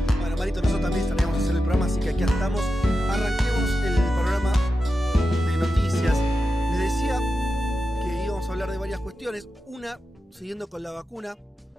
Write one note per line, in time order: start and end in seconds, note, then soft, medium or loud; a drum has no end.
0.00 0.58 B3 medium
0.00 0.35 D4 medium
0.00 0.63 D4 medium
0.00 0.59 E4 medium
0.00 0.64 E4 medium
0.00 0.59 G4 medium
0.00 1.71 G4 medium
0.00 0.63 B4 medium
0.00 0.59 D5 loud
0.00 1.71 E5 medium
0.00 1.72 D6 medium
0.08 0.60 E1 medium
0.08 0.90 B3 medium
0.08 kick loud
0.08 clap loud
0.36 1.18 D4 medium
0.36 tambourine medium
0.63 1.15 E1 loud
0.63 0.91 E3 loud
0.63 0.89 G3 medium
0.63 1.68 B3 medium
0.63 0.90 D4 loud
0.63 1.68 E4 medium
0.63 0.91 E4 loud
0.63 1.79 G4 medium
0.63 1.69 G4 medium
0.63 0.92 B4 loud
0.63 1.69 D5 loud
0.63 kick loud
0.91 1.33 G3 medium
0.91 1.45 B3 medium
0.91 1.34 D4 medium
0.91 1.33 E4 medium
0.91 1.32 B4 medium
0.91 1.17 F#5 medium
0.91 tambourine medium
1.19 1.48 F#1 loud
1.19 1.80 D4 medium
1.19 1.70 E5 medium
1.19 kick loud
1.19 clap loud
1.34 1.74 E3 medium
1.34 1.73 G3 medium
1.34 1.74 D4 medium
1.34 1.74 E4 medium
1.34 1.73 B4 medium
1.46 1.71 C#2 medium
1.46 1.79 B3 medium
1.46 tambourine medium
1.73 2.13 F#1 loud
1.73 3.96 F#3 medium
1.73 2.16 F#3 medium
1.73 2.78 A3 loud
1.73 2.16 A3 medium
1.73 2.79 C#4 medium
1.73 2.15 C#4 medium
1.73 2.79 F#4 medium
1.73 2.14 F#4 medium
1.73 3.95 A4 medium
1.73 2.79 C#5 loud
1.73 3.95 F#5 medium
1.73 3.95 C#6 medium
1.73 kick loud
2.01 2.55 C#4 medium
2.01 tambourine medium
2.15 2.27 F#1 loud
2.15 2.84 F#3 medium
2.15 2.83 A3 medium
2.15 2.84 C#4 medium
2.15 2.85 F#4 medium
2.28 2.80 F#1 loud
2.28 3.11 A3 medium
2.28 2.42 B4 medium
2.28 kick loud
2.28 clap loud
2.56 3.40 C#4 medium
2.56 2.87 C#5 loud
2.56 tambourine medium
2.83 3.36 F#1 loud
2.83 3.11 F#2 medium
2.83 3.12 C#3 medium
2.83 3.10 F#3 loud
2.83 3.91 A3 medium
2.83 3.11 A3 medium
2.83 3.92 C#4 medium
2.83 3.12 C#4 medium
2.83 3.92 F#4 medium
2.83 3.12 F#4 medium
2.83 4.03 A4 medium
2.83 3.92 C#5 medium
2.83 3.12 E5 loud
2.83 kick loud
3.11 3.55 F#3 medium
3.11 3.67 A3 medium
3.11 3.55 A3 medium
3.11 3.54 C#4 medium
3.11 3.54 F#4 medium
3.11 4.01 F#5 loud
3.11 tambourine medium
3.40 3.66 A1 loud
3.40 3.56 B3 medium
3.40 kick loud
3.40 clap loud
3.55 3.98 F#2 medium
3.55 3.98 C#3 medium
3.55 3.95 F#3 medium
3.55 3.97 A3 medium
3.55 3.97 C#4 medium
3.55 4.04 C#4 medium
3.55 3.97 F#4 medium
3.69 3.95 F#1 medium
3.69 4.04 A3 medium
3.69 tambourine medium
3.96 4.39 B1 loud
3.96 4.42 F#3 medium
3.96 5.14 F#3 medium
3.96 5.09 B3 medium
3.96 4.42 B3 medium
3.96 5.09 D4 medium
3.96 4.41 D4 medium
3.96 5.10 F#4 medium
3.96 4.40 F#4 medium
3.96 6.06 B4 medium
3.96 4.56 B4 loud
3.96 5.10 D5 medium
3.96 5.14 F#5 medium
3.96 5.14 D6 medium
3.96 kick loud
4.26 4.84 D4 medium
4.26 tambourine medium
4.41 4.54 B1 loud
4.41 5.14 B3 soft
4.41 5.15 D4 medium
4.41 5.14 F#4 medium
4.55 5.11 B1 medium
4.55 5.45 B3 medium
4.55 4.67 C#5 medium
4.55 kick loud
4.55 clap loud
4.80 4.90 E5 medium
4.85 5.22 D4 medium
4.85 5.17 D5 loud
4.85 tambourine medium
5.14 5.73 E2 loud
5.14 5.43 E3 medium
5.14 6.01 E3 medium
5.14 6.03 B3 medium
5.14 5.44 B3 medium
5.14 6.08 E4 medium
5.14 5.45 E4 loud
5.14 6.08 G#4 medium
5.14 5.46 G#4 medium
5.14 5.23 D#5 medium
5.14 6.07 G#5 medium
5.14 6.07 E6 medium
5.14 kick loud
5.14 snare medium
5.18 6.06 E5 medium
5.22 6.12 E5 medium
5.31 snare medium
5.44 5.93 E3 medium
5.44 6.09 B3 medium
5.44 5.93 B3 medium
5.44 5.93 E4 medium
5.44 5.92 G#4 medium
5.62 snare medium
5.76 6.06 F#2 medium
5.76 6.16 E4 medium
5.76 kick loud
5.93 6.03 E3 medium
5.93 6.08 B3 medium
5.93 6.08 E4 medium
5.93 6.08 G#4 medium
5.93 snare medium
6.02 9.52 E3 medium
6.02 9.54 A3 medium
6.02 9.03 B3 medium
6.07 9.07 A1 loud
6.07 9.07 B3 medium
6.07 9.59 B3 medium
6.07 9.59 C#4 medium
6.07 9.06 A4 medium
6.07 9.08 A4 medium
6.07 9.07 C#5 medium
6.07 9.08 A5 loud
6.07 kick loud
6.07 crash medium
6.12 9.63 E4 loud
6.12 9.11 C#5 medium
6.16 9.66 C#4 medium
6.16 9.66 B4 loud
6.22 9.72 A4 medium